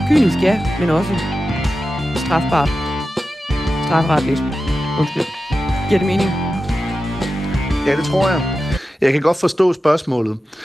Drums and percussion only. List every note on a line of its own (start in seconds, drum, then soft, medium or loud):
0.14 snare loud
0.14 open hi-hat medium
0.49 open hi-hat medium
0.58 snare soft
0.65 kick medium
0.65 open hi-hat medium
0.99 open hi-hat medium
1.17 snare medium
1.49 mid tom medium
1.56 floor tom medium
1.64 kick loud
1.64 open hi-hat medium
1.64 splash medium
1.99 open hi-hat medium
2.15 snare loud
2.15 open hi-hat medium
2.49 open hi-hat medium
2.65 kick medium
2.65 open hi-hat medium
2.84 snare soft
3.00 open hi-hat medium
3.16 snare loud
3.16 open hi-hat medium
3.50 kick loud
3.50 open hi-hat medium
3.67 kick loud
3.67 open hi-hat medium
4.01 open hi-hat medium
4.16 snare loud
4.16 open hi-hat medium
4.52 open hi-hat medium
4.68 kick loud
4.68 open hi-hat medium
5.02 open hi-hat soft
5.19 snare loud
5.19 open hi-hat medium
5.53 kick loud
5.53 open hi-hat medium
5.69 kick loud
5.69 open hi-hat medium
6.03 open hi-hat medium
6.18 snare loud
6.18 open hi-hat medium
6.53 open hi-hat medium
6.62 snare soft
6.68 kick medium
6.68 open hi-hat medium
6.87 snare soft
7.04 open hi-hat medium
7.20 snare loud
7.20 open hi-hat medium
7.54 kick loud
7.54 open hi-hat medium
7.71 kick loud
7.71 open hi-hat medium
8.05 open hi-hat medium
8.21 snare loud
8.21 open hi-hat medium
8.55 open hi-hat medium
8.72 kick medium
8.72 open hi-hat medium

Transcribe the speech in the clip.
Kynisk ja, men også strafbart. Strafretligt. Undskyld. Giver det mening? Ja, det tror jeg. Jeg kan godt forstå spørgsmålet.